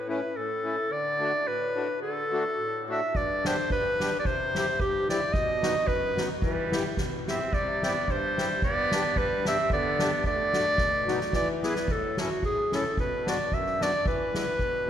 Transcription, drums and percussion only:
3.15 kick
3.45 snare
3.70 kick
4.00 snare
4.25 kick
4.55 snare
4.80 kick
5.09 snare
5.34 kick
5.63 snare
5.88 kick
6.17 snare
6.42 kick
6.72 snare
6.97 kick, snare
7.27 snare
7.53 kick
7.83 snare
8.08 kick
8.38 snare
8.62 kick
8.91 snare
9.16 kick
9.45 snare
9.70 kick
9.99 snare
10.24 kick
10.53 snare
10.78 kick, snare
11.08 snare
11.21 snare
11.33 kick, snare
11.63 snare
11.75 snare
11.87 kick, crash
12.17 snare
12.43 kick
12.72 snare
12.97 kick
13.27 snare
13.52 kick
13.66 snare
13.81 snare
14.06 kick
14.34 snare
14.59 kick

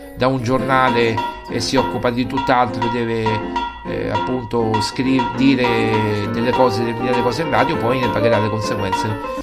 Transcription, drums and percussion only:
0.87 low agogo
1.17 low agogo
1.77 low agogo
2.37 low agogo
2.82 low agogo
3.26 low agogo
3.56 low agogo
4.15 low agogo
4.74 low agogo
5.19 low agogo
5.64 low agogo
5.94 low agogo
6.53 low agogo
7.13 low agogo
7.59 low agogo
8.03 low agogo
8.33 low agogo
8.92 low agogo

